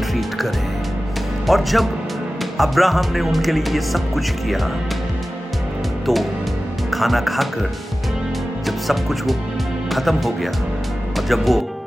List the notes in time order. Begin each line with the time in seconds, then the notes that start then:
Already playing: F3 A3 C4
0.10 kick
0.23 closed hi-hat
0.52 G1 G2 D3 F3 A3 B3, kick, closed hi-hat
0.84 closed hi-hat
1.15 G2 D3 F3 A3 B3, snare, closed hi-hat
1.47 kick, closed hi-hat
1.67 F1
1.76 G2 D3 F3 A3 B3, kick, closed hi-hat
2.10 closed hi-hat
2.41 snare, closed hi-hat
2.60 kick
2.73 closed hi-hat
2.92 kick
3.02 F1 F3 A3 C4, kick, closed hi-hat
3.34 closed hi-hat
3.54 A1
3.62 F3 A3 C4, closed hi-hat
3.66 snare
3.97 kick, closed hi-hat
4.28 F3 A3 C4, kick, closed hi-hat
4.59 kick, closed hi-hat
4.91 snare, closed hi-hat
5.09 kick
5.23 closed hi-hat
5.52 G1 G2 D3 F3 A3 B3, kick, closed hi-hat
5.84 kick, closed hi-hat
6.15 G2 D3 F3 A3 B3, snare, closed hi-hat
6.47 kick, closed hi-hat
6.67 F1
6.77 G2 D3 F3 A3 B3, kick, closed hi-hat
7.10 kick, closed hi-hat
7.41 snare, closed hi-hat
7.60 kick
7.73 open hi-hat
7.92 kick
8.02 F1 F3 A3 C4, kick, closed hi-hat
8.35 closed hi-hat
8.55 A1
8.63 F3 A3 C4, closed hi-hat
8.67 snare
8.97 kick, closed hi-hat
9.27 F3 A3 C4, kick, closed hi-hat
9.60 kick, closed hi-hat
9.91 snare, closed hi-hat
10.10 kick
10.23 closed hi-hat
10.52 G1 G2 D3 F3 A3 B3, kick, closed hi-hat
10.84 closed hi-hat
11.15 G2 D3 F3 A3 B3, snare, closed hi-hat
11.47 kick, closed hi-hat